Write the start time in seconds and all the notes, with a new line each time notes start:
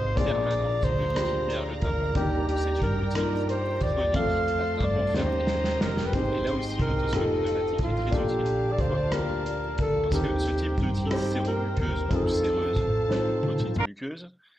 Already playing: G#1 G#2 D#3 F3 G#3 C4 D#4 F4 G4 G#4 C5 F5 C6
0.16 A#1 A#2 D3 F3 G#3 A#3 D4 F4 G#4 D5 A#5, kick, closed hi-hat
0.51 closed hi-hat
0.83 D2 C5, kick, closed hi-hat
1.14 A#3 D4 F4 G4, cross-stick, closed hi-hat
1.50 closed hi-hat
1.82 D2 A#4, kick, closed hi-hat
2.15 D#2 D#3 G3 A#3 D4 D#4 G4 A#4 D5 G5, kick, closed hi-hat
2.48 G4, closed hi-hat
2.82 G2 A#4, kick, closed hi-hat
3.14 A#3 D4 D#4 F4 A#4, cross-stick, closed hi-hat
3.49 C5, closed hi-hat
3.81 D#2 D5, kick, closed hi-hat
4.14 F2 A3 C4 F4 A4 C5 F5 A5 C6, kick, closed hi-hat
4.48 closed hi-hat
4.80 G2 D5, kick, closed hi-hat
5.13 D#2 D#3 G3 A#3 C#4 D#4 G4 C5 D#5 G5 A#5, snare
5.47 snare
5.64 snare
5.81 F1 A#4, snare
5.97 snare
6.07 B4
6.13 G#1 G#2 G#3 C4 D#4 G4 C5 D#5 C6, kick, closed hi-hat
6.17 G#3
6.47 closed hi-hat
6.79 C2 A#4, kick, closed hi-hat
7.12 F1 A#3 C4 D#4 F4 G4 F5, cross-stick, closed hi-hat
7.16 A4
7.46 closed hi-hat
7.78 A1 F4, kick, closed hi-hat
8.11 A#1 A#2 A#3 D4 F4 G4 A4 D5 A5, kick, closed hi-hat
8.15 D3 F3
8.46 closed hi-hat
8.73 D5
8.78 D2 C5, kick, cross-stick, closed hi-hat
9.11 A#3 D4 F4 G4 A#4, cross-stick, closed hi-hat
9.46 closed hi-hat
9.78 D2 A4, kick, closed hi-hat
10.11 D#2 D#3 G3 C4 D#4 G4 A#4 C5 G5, kick, closed hi-hat
10.45 closed hi-hat
10.78 G2, kick, closed hi-hat
11.06 C4 A4
11.11 D#4 G4 C5, cross-stick, closed hi-hat
11.45 A#4, closed hi-hat
11.77 D#2, kick, closed hi-hat
11.81 A#4
12.09 F2 F3 C4 D#4 F4 A4 F5 A5, kick, closed hi-hat
12.15 A4
12.44 closed hi-hat
12.76 A2, kick, closed hi-hat
13.08 C4 D#4 F4 C5, snare
13.43 high tom
13.60 mid tom
13.76 A1 D4 F4, mid tom
13.81 A#4